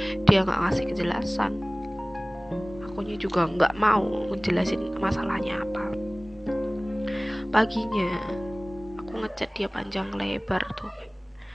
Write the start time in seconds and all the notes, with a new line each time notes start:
Already playing: G#3 D#4 F4 C5
0.70 G#3 C#4 F4 C5
1.62 G#5
1.99 A#5
2.15 G#5
2.35 F5
2.51 F3 D#4 F4 C#5
2.57 G3
3.95 G#3 D#4 F4 C5
4.66 A#3 D#4 G4 C#5
5.01 A#3 D#4 G4 C#5
5.38 G#3 D#4 F4 C5
6.47 G#3 C#4 F4 C5
7.56 F5
7.77 A#5
7.92 C6
8.13 G#5
8.27 G3 D#4 F4 C#5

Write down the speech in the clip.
Dia nggak ngasih kejelasan. Akunya juga nggak mau ngejelasin masalahnya apa. Paginya aku ngechat dia panjang lebar tuh.